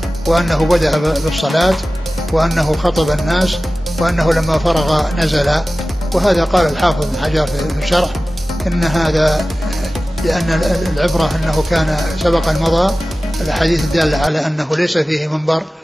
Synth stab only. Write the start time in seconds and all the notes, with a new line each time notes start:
0.03 F#3 A3 C#4
0.37 F#3 A3 C#4
0.60 F#3 A3 C#4
0.93 F#3 A3 C#4
1.28 F#3 A3 C#4
1.50 F#3 A3 C#4
1.61 F#3 A3 C#4
1.83 F3 G#3 C4
2.18 F3 G#3 C4
2.40 F3 G#3 C4
2.74 F3 G#3 C4
2.96 F3 G#3 C4
3.30 F3 G#3 C4
3.64 F3 G#3 C4
3.98 F3 G#3 C4
4.21 F3 G#3 C4
4.54 F3 G#3 C4
4.77 F3 G#3 C4
5.11 F3 G#3 C4
5.44 F3 G#3 C4
5.79 F3 G#3 C4
6.01 F3 G#3 C4
6.35 F3 G#3 C4
6.57 F3 G#3 C4
6.91 F3 G#3 C4
7.25 F3 G#3 C4
7.59 F3 G#3 C4
7.82 F3 G#3 C4
8.15 F3 G#3 C4
8.49 F3 G#3 C4
8.72 F3 G#3 C4
8.83 F3 G#3 C4
9.05 F#3 A3 C#4
9.40 F#3 A3 C#4
9.62 F#3 A3 C#4
9.95 F#3 A3 C#4
10.18 F#3 A3 C#4
10.52 F#3 A3 C#4
10.86 F#3 A3 C#4
11.20 F#3 A3 C#4
11.43 F#3 A3 C#4
11.76 F#3 A3 C#4
11.98 F#3 A3 C#4
12.33 F#3 A3 C#4
12.66 F#3 A3 C#4
13.00 F#3 A3 C#4
13.23 F#3 A3 C#4
13.56 F#3 A3 C#4
13.79 F#3 A3 C#4
14.13 F#3 A3 C#4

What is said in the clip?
وأنه بدأ بالصلاة وأنه خطب الناس وأنه لما فرغ نزل. وهذا قال الحافظ بن حجر في الشرح إن هذا لأن العبرة أنه كان سبق المضى الأحاديث الدالة على أنه ليس فيه منبر